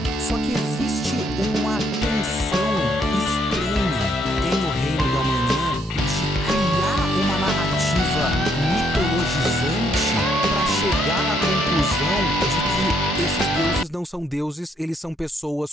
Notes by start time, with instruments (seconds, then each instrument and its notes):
0.04 fingered electric bass D2, clean electric guitar D3 A3 D4 F#4, distorted electric guitar D3 A3 D4, kick, open hi-hat
0.30 fingered electric bass D2, distorted electric guitar D3 A3, kick, open hi-hat
0.54 clean electric guitar D3 A3 D4 F#4, distorted electric guitar D3 A3, fingered electric bass D3, snare, open hi-hat
0.79 fingered electric bass D2, distorted electric guitar D3 A3, clean electric guitar A3 D4 F#4, open hi-hat
1.04 fingered electric bass F#2, clean electric guitar D3 A3 D4 F#4, distorted electric guitar D3 A3, snare
1.18 snare
1.29 fingered electric bass B1, distorted electric guitar D3 A3
1.42 snare
1.53 fingered electric bass D2, clean electric guitar D3 A3 D4 F#4, distorted electric guitar D3 A3, snare
1.78 distorted electric guitar D3 A3, clean electric guitar A3 D4 F#4, snare
1.92 snare
2.02 fingered electric bass D2, distorted electric guitar D3 A3 D4, clean electric guitar D3 A3 D4, kick, crash
2.27 fingered electric bass D2, clean electric guitar D3 A3, open hi-hat
2.40 kick
2.52 fingered electric bass D2, clean electric guitar D3 A3, lead electric guitar C#5, snare, open hi-hat
2.77 fingered electric bass D2, clean electric guitar D3 A3, lead electric guitar C#5, open hi-hat
3.01 fingered electric bass D2, clean electric guitar D3 A3 D4, lead electric guitar D5, kick, open hi-hat
3.25 fingered electric bass D2, clean electric guitar D3 A3, distorted electric guitar D3 A3 D4, open hi-hat
3.49 fingered electric bass B1, distorted electric guitar D3 A3 D4, clean electric guitar D3 A3, lead electric guitar E5, snare, open hi-hat
3.75 fingered electric bass C2, distorted electric guitar C3 G3 C4, clean electric guitar C3 E3 G3, kick, open hi-hat
4.00 fingered electric bass C2, clean electric guitar C3 E3, lead electric guitar E5, open hi-hat
4.25 fingered electric bass C2, clean electric guitar C3 E3 G3, open hi-hat
4.38 kick
4.49 fingered electric bass C2, clean electric guitar C3, snare, open hi-hat
4.75 fingered electric bass C2, clean electric guitar C3 E3, open hi-hat
4.98 fingered electric bass C2, distorted electric guitar C3 G3 C4, clean electric guitar C3 E3 G3, lead electric guitar C5, kick, open hi-hat
5.23 fingered electric bass C2, distorted electric guitar C3 G3 C4, open hi-hat
5.48 fingered electric bass C2, clean electric guitar C3 E3, snare, open hi-hat
5.73 fingered electric bass A1, clean electric guitar C3 E3, open hi-hat
5.98 fingered electric bass G1, distorted electric guitar G2 D3 G3, clean electric guitar G2 D3 G3, kick, open hi-hat
6.22 fingered electric bass G1, clean electric guitar G2 D3, open hi-hat
6.36 kick
6.46 fingered electric bass G1, clean electric guitar G2 D3, lead electric guitar C#5, snare, open hi-hat
6.72 fingered electric bass G1, clean electric guitar G2 D3, open hi-hat
6.97 fingered electric bass G1, clean electric guitar G2 D3 G3, lead electric guitar D5, kick, open hi-hat
7.21 fingered electric bass G1, clean electric guitar G2 D3, distorted electric guitar G2 D3 G3, lead electric guitar D5, open hi-hat
7.46 fingered electric bass G1, clean electric guitar G2 D3, distorted electric guitar G2 D3 G3, lead electric guitar E5, snare, open hi-hat
7.71 fingered electric bass D2, clean electric guitar G2 D3, lead electric guitar E5, open hi-hat
7.94 fingered electric bass E1, clean electric guitar E2 B2 F#3, distorted electric guitar E2 B2 E3, kick, open hi-hat
7.99 lead electric guitar F#5
8.20 fingered electric bass E1, clean electric guitar E2 B2 F#3, open hi-hat
8.32 lead electric guitar G5, kick
8.45 fingered electric bass E1, clean electric guitar E2 B2, snare, open hi-hat
8.64 lead electric guitar G5
8.70 fingered electric bass E1, clean electric guitar E2 B2, open hi-hat
8.95 fingered electric bass E1, clean electric guitar E2 B2 F#3, lead electric guitar F#5, kick, open hi-hat
9.19 fingered electric bass E1, clean electric guitar E2 B2, distorted electric guitar E2 B2 E3, open hi-hat
9.44 fingered electric bass E1, distorted electric guitar E2 B2 E3, clean electric guitar E2 B2, snare, open hi-hat
9.69 fingered electric bass B1, clean electric guitar E2 B2, open hi-hat
9.93 fingered electric bass D2, distorted electric guitar D3 F#3 A3 D4, kick, crash
10.18 fingered electric bass D2, distorted electric guitar F#3 A3 D4, lead electric guitar C#5, crash
10.43 fingered electric bass D2, distorted electric guitar D3 F#3 A3 D4, snare, crash
10.67 fingered electric bass G2, distorted electric guitar D3 F#3 A3 D4, crash
10.75 lead electric guitar B4
10.92 fingered electric bass D2, distorted electric guitar D3 F#3 A3 D4, lead electric guitar E5, kick, crash
11.17 fingered electric bass D2, distorted electric guitar D3 F#3 A3 D4, crash
11.41 fingered electric bass D2, distorted electric guitar D3 F#3 A3 D4, lead electric guitar D5, snare, crash
11.66 fingered electric bass D2, distorted electric guitar F#3 A3 D4, crash
11.79 kick
11.91 fingered electric bass G1, distorted electric guitar G2 D3 G3 B3 D4, lead electric guitar B4, kick, crash
12.16 fingered electric bass G1, distorted electric guitar G3 B3 D4, crash
12.40 fingered electric bass G1, distorted electric guitar G2 D3 G3 B3 D4, snare, crash
12.65 fingered electric bass B1, distorted electric guitar G2 D3 G3 B3 D4, crash
12.89 fingered electric bass G1, distorted electric guitar D3 G3 B3 D4, kick, crash
13.13 fingered electric bass G1, distorted electric guitar G2 D3 G3 B3 D4, crash
13.38 fingered electric bass G1, distorted electric guitar D3 G3 B3 D4, lead electric guitar G5, snare, crash
13.56 lead electric guitar E5
13.63 fingered electric bass G1, distorted electric guitar G3 B3 D4, crash
13.74 lead electric guitar B4, kick